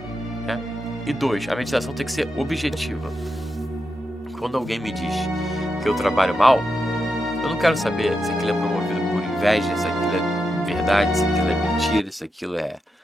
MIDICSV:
0, 0, Header, 1, 13, 480
1, 0, Start_track
1, 0, Key_signature, -6, "minor"
1, 0, Tempo, 1038062
1, 745, Time_signature, 6, 3, 24, 8
1, 745, Tempo, 1067616
1, 2185, Tempo, 1023891
1, 2665, Tempo, 986842
1, 3625, Tempo, 963082
1, 5715, End_track
2, 0, Start_track
2, 0, Title_t, "Flute"
2, 0, Program_c, 0, 73
2, 2184, Note_on_c, 0, 78, 70
2, 2658, Note_on_c, 0, 83, 67
2, 2665, Note_off_c, 0, 78, 0
2, 2903, Note_off_c, 0, 83, 0
2, 2906, Note_on_c, 0, 82, 66
2, 3620, Note_on_c, 0, 80, 76
2, 3627, Note_off_c, 0, 82, 0
2, 4098, Note_on_c, 0, 78, 74
2, 4105, Note_off_c, 0, 80, 0
2, 4350, Note_on_c, 0, 77, 83
2, 4357, Note_off_c, 0, 78, 0
2, 4906, Note_off_c, 0, 77, 0
2, 5064, Note_on_c, 0, 78, 93
2, 5545, Note_on_c, 0, 82, 81
2, 5552, Note_off_c, 0, 78, 0
2, 5715, Note_off_c, 0, 82, 0
2, 5715, End_track
3, 0, Start_track
3, 0, Title_t, "Violin section"
3, 0, Program_c, 1, 48
3, 21, Note_on_c, 1, 74, 53
3, 250, Note_off_c, 1, 74, 0
3, 259, Note_on_c, 1, 70, 47
3, 498, Note_off_c, 1, 70, 0
3, 499, Note_on_c, 1, 68, 43
3, 746, Note_off_c, 1, 68, 0
3, 750, Note_on_c, 1, 66, 46
3, 1813, Note_off_c, 1, 66, 0
3, 2186, Note_on_c, 1, 78, 68
3, 2646, Note_off_c, 1, 78, 0
3, 2666, Note_on_c, 1, 83, 72
3, 2907, Note_off_c, 1, 83, 0
3, 2907, Note_on_c, 1, 82, 65
3, 3624, Note_on_c, 1, 80, 77
3, 3625, Note_off_c, 1, 82, 0
3, 4096, Note_off_c, 1, 80, 0
3, 4102, Note_on_c, 1, 78, 68
3, 4347, Note_off_c, 1, 78, 0
3, 4351, Note_on_c, 1, 77, 81
3, 5066, Note_on_c, 1, 78, 93
3, 5070, Note_off_c, 1, 77, 0
3, 5534, Note_off_c, 1, 78, 0
3, 5542, Note_on_c, 1, 82, 88
3, 5715, Note_off_c, 1, 82, 0
3, 5715, End_track
4, 0, Start_track
4, 0, Title_t, "Violin section"
4, 0, Program_c, 2, 48
4, 36, Note_on_c, 2, 77, 66
4, 749, Note_on_c, 2, 75, 67
4, 751, Note_off_c, 2, 77, 0
4, 1456, Note_off_c, 2, 75, 0
4, 2184, Note_on_c, 2, 78, 84
4, 2645, Note_off_c, 2, 78, 0
4, 2665, Note_on_c, 2, 83, 67
4, 2907, Note_off_c, 2, 83, 0
4, 2909, Note_on_c, 2, 82, 78
4, 3625, Note_off_c, 2, 82, 0
4, 3628, Note_on_c, 2, 80, 99
4, 4107, Note_off_c, 2, 80, 0
4, 4110, Note_on_c, 2, 78, 77
4, 4346, Note_off_c, 2, 78, 0
4, 4349, Note_on_c, 2, 77, 97
4, 5069, Note_off_c, 2, 77, 0
4, 5069, Note_on_c, 2, 78, 109
4, 5535, Note_off_c, 2, 78, 0
4, 5540, Note_on_c, 2, 82, 96
4, 5715, Note_off_c, 2, 82, 0
4, 5715, End_track
5, 0, Start_track
5, 0, Title_t, "Oboe"
5, 0, Program_c, 3, 68
5, 2182, Note_on_c, 3, 66, 65
5, 2662, Note_on_c, 3, 71, 65
5, 2669, Note_off_c, 3, 66, 0
5, 2908, Note_on_c, 3, 70, 79
5, 2915, Note_off_c, 3, 71, 0
5, 3617, Note_off_c, 3, 70, 0
5, 3620, Note_on_c, 3, 68, 71
5, 4096, Note_on_c, 3, 66, 70
5, 4103, Note_off_c, 3, 68, 0
5, 4340, Note_on_c, 3, 65, 102
5, 4348, Note_off_c, 3, 66, 0
5, 5065, Note_off_c, 3, 65, 0
5, 5067, Note_on_c, 3, 66, 80
5, 5538, Note_on_c, 3, 70, 85
5, 5545, Note_off_c, 3, 66, 0
5, 5715, Note_off_c, 3, 70, 0
5, 5715, End_track
6, 0, Start_track
6, 0, Title_t, "Viola section"
6, 0, Program_c, 4, 48
6, 19, Note_on_c, 4, 58, 46
6, 20, Note_on_c, 4, 62, 45
6, 729, Note_off_c, 4, 62, 0
6, 735, Note_off_c, 4, 58, 0
6, 739, Note_on_c, 4, 66, 42
6, 740, Note_on_c, 4, 58, 40
6, 2062, Note_off_c, 4, 66, 0
6, 2063, Note_off_c, 4, 58, 0
6, 2182, Note_on_c, 4, 66, 61
6, 2644, Note_off_c, 4, 66, 0
6, 2665, Note_on_c, 4, 71, 68
6, 2901, Note_on_c, 4, 70, 64
6, 2907, Note_off_c, 4, 71, 0
6, 3621, Note_off_c, 4, 70, 0
6, 3623, Note_on_c, 4, 68, 72
6, 4102, Note_on_c, 4, 66, 81
6, 4105, Note_off_c, 4, 68, 0
6, 4342, Note_off_c, 4, 66, 0
6, 4346, Note_on_c, 4, 65, 77
6, 5063, Note_on_c, 4, 66, 86
6, 5068, Note_off_c, 4, 65, 0
6, 5542, Note_off_c, 4, 66, 0
6, 5545, Note_on_c, 4, 70, 84
6, 5715, Note_off_c, 4, 70, 0
6, 5715, End_track
7, 0, Start_track
7, 0, Title_t, "Clarinet"
7, 0, Program_c, 5, 71
7, 2183, Note_on_c, 5, 63, 49
7, 2886, Note_off_c, 5, 63, 0
7, 2909, Note_on_c, 5, 63, 61
7, 3611, Note_off_c, 5, 63, 0
7, 3624, Note_on_c, 5, 62, 56
7, 4334, Note_off_c, 5, 62, 0
7, 4347, Note_on_c, 5, 62, 70
7, 4979, Note_off_c, 5, 62, 0
7, 5064, Note_on_c, 5, 63, 66
7, 5715, Note_off_c, 5, 63, 0
7, 5715, End_track
8, 0, Start_track
8, 0, Title_t, "Harp"
8, 0, Program_c, 6, 46
8, 0, Note_on_c, 6, 58, 39
8, 0, Note_on_c, 6, 70, 43
8, 22, Note_on_c, 6, 46, 39
8, 253, Note_off_c, 6, 58, 0
8, 259, Note_on_c, 6, 58, 35
8, 494, Note_off_c, 6, 70, 0
8, 497, Note_on_c, 6, 62, 28
8, 501, Note_on_c, 6, 70, 31
8, 745, Note_on_c, 6, 51, 41
8, 764, Note_off_c, 6, 46, 0
8, 766, Note_off_c, 6, 62, 0
8, 990, Note_on_c, 6, 63, 31
8, 1229, Note_off_c, 6, 58, 0
8, 1235, Note_on_c, 6, 58, 36
8, 1471, Note_on_c, 6, 66, 33
8, 1708, Note_off_c, 6, 70, 0
8, 1714, Note_on_c, 6, 70, 32
8, 1947, Note_off_c, 6, 66, 0
8, 1953, Note_on_c, 6, 66, 34
8, 2101, Note_off_c, 6, 51, 0
8, 2107, Note_on_c, 6, 51, 49
8, 2122, Note_off_c, 6, 58, 0
8, 2127, Note_on_c, 6, 58, 42
8, 2141, Note_off_c, 6, 63, 0
8, 2146, Note_on_c, 6, 63, 42
8, 2162, Note_off_c, 6, 66, 0
8, 2167, Note_on_c, 6, 66, 44
8, 3538, Note_on_c, 6, 53, 56
8, 3554, Note_off_c, 6, 58, 0
8, 3554, Note_off_c, 6, 70, 0
8, 3560, Note_on_c, 6, 58, 45
8, 3581, Note_on_c, 6, 62, 48
8, 3601, Note_off_c, 6, 51, 0
8, 3602, Note_on_c, 6, 68, 49
8, 3623, Note_off_c, 6, 63, 0
8, 3634, Note_off_c, 6, 66, 0
8, 4978, Note_on_c, 6, 51, 62
8, 4995, Note_off_c, 6, 58, 0
8, 5001, Note_on_c, 6, 58, 51
8, 5024, Note_on_c, 6, 63, 49
8, 5043, Note_off_c, 6, 53, 0
8, 5044, Note_on_c, 6, 70, 57
8, 5066, Note_off_c, 6, 62, 0
8, 5076, Note_off_c, 6, 68, 0
8, 5715, Note_off_c, 6, 51, 0
8, 5715, Note_off_c, 6, 58, 0
8, 5715, Note_off_c, 6, 63, 0
8, 5715, Note_off_c, 6, 70, 0
8, 5715, End_track
9, 0, Start_track
9, 0, Title_t, "French horn section"
9, 0, Program_c, 7, 60
9, 2179, Note_on_c, 7, 63, 61
9, 2182, Note_on_c, 7, 58, 62
9, 2884, Note_off_c, 7, 63, 0
9, 2886, Note_off_c, 7, 58, 0
9, 2903, Note_on_c, 7, 63, 62
9, 2904, Note_on_c, 7, 58, 59
9, 3608, Note_off_c, 7, 63, 0
9, 3609, Note_off_c, 7, 58, 0
9, 3616, Note_on_c, 7, 62, 65
9, 3618, Note_on_c, 7, 58, 65
9, 4331, Note_off_c, 7, 58, 0
9, 4334, Note_off_c, 7, 62, 0
9, 4340, Note_on_c, 7, 62, 66
9, 4343, Note_on_c, 7, 58, 65
9, 5050, Note_off_c, 7, 62, 0
9, 5052, Note_off_c, 7, 58, 0
9, 5079, Note_on_c, 7, 58, 76
9, 5079, Note_on_c, 7, 63, 80
9, 5715, Note_off_c, 7, 58, 0
9, 5715, Note_off_c, 7, 63, 0
9, 5715, End_track
10, 0, Start_track
10, 0, Title_t, "Bassoon"
10, 0, Program_c, 8, 70
10, 2179, Note_on_c, 8, 54, 56
10, 2884, Note_off_c, 8, 54, 0
10, 2905, Note_on_c, 8, 54, 55
10, 3618, Note_on_c, 8, 58, 60
10, 3625, Note_off_c, 8, 54, 0
10, 4342, Note_off_c, 8, 58, 0
10, 4345, Note_on_c, 8, 58, 59
10, 5052, Note_off_c, 8, 58, 0
10, 5063, Note_on_c, 8, 58, 74
10, 5715, Note_off_c, 8, 58, 0
10, 5715, End_track
11, 0, Start_track
11, 0, Title_t, "Cello section"
11, 0, Program_c, 10, 48
11, 23, Note_on_c, 10, 46, 48
11, 730, Note_off_c, 10, 46, 0
11, 744, Note_on_c, 10, 39, 41
11, 2083, Note_off_c, 10, 39, 0
11, 2181, Note_on_c, 10, 54, 65
11, 2644, Note_off_c, 10, 54, 0
11, 2664, Note_on_c, 10, 59, 61
11, 2905, Note_on_c, 10, 58, 66
11, 2906, Note_off_c, 10, 59, 0
11, 3623, Note_off_c, 10, 58, 0
11, 3623, Note_on_c, 10, 56, 65
11, 4095, Note_off_c, 10, 56, 0
11, 4103, Note_on_c, 10, 54, 74
11, 4348, Note_off_c, 10, 54, 0
11, 4349, Note_on_c, 10, 53, 82
11, 5054, Note_off_c, 10, 53, 0
11, 5068, Note_on_c, 10, 54, 83
11, 5543, Note_on_c, 10, 58, 85
11, 5544, Note_off_c, 10, 54, 0
11, 5715, Note_off_c, 10, 58, 0
11, 5715, End_track
12, 0, Start_track
12, 0, Title_t, "Trombone section"
12, 0, Program_c, 11, 61
12, 2177, Note_on_c, 11, 51, 59
12, 2178, Note_on_c, 11, 54, 54
12, 2883, Note_off_c, 11, 51, 0
12, 2884, Note_off_c, 11, 54, 0
12, 2895, Note_on_c, 11, 54, 58
12, 2899, Note_on_c, 11, 51, 62
12, 3604, Note_off_c, 11, 54, 0
12, 3606, Note_off_c, 11, 51, 0
12, 3619, Note_on_c, 11, 56, 65
12, 3621, Note_on_c, 11, 53, 63
12, 4332, Note_off_c, 11, 56, 0
12, 4333, Note_off_c, 11, 53, 0
12, 4342, Note_on_c, 11, 53, 69
12, 4342, Note_on_c, 11, 56, 69
12, 5051, Note_off_c, 11, 53, 0
12, 5051, Note_off_c, 11, 56, 0
12, 5058, Note_on_c, 11, 51, 76
12, 5060, Note_on_c, 11, 54, 66
12, 5715, Note_off_c, 11, 51, 0
12, 5715, Note_off_c, 11, 54, 0
12, 5715, End_track
13, 0, Start_track
13, 0, Title_t, "Double bass section"
13, 0, Program_c, 12, 48
13, 23, Note_on_c, 12, 34, 46
13, 730, Note_off_c, 12, 34, 0
13, 746, Note_on_c, 12, 39, 50
13, 2084, Note_off_c, 12, 39, 0
13, 2181, Note_on_c, 12, 39, 71
13, 2784, Note_off_c, 12, 39, 0
13, 2903, Note_on_c, 12, 34, 58
13, 3505, Note_off_c, 12, 34, 0
13, 3622, Note_on_c, 12, 41, 77
13, 4226, Note_off_c, 12, 41, 0
13, 4345, Note_on_c, 12, 41, 80
13, 4948, Note_off_c, 12, 41, 0
13, 5065, Note_on_c, 12, 39, 90
13, 5663, Note_off_c, 12, 39, 0
13, 5715, End_track
0, 0, End_of_file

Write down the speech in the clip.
Né? E dois, a meditação tem que ser objetiva. Quando alguém me diz que eu trabalho mal, eu não quero saber se aquilo é promovido por inveja, se aquilo é verdade, se aquilo é mentira, se aquilo é.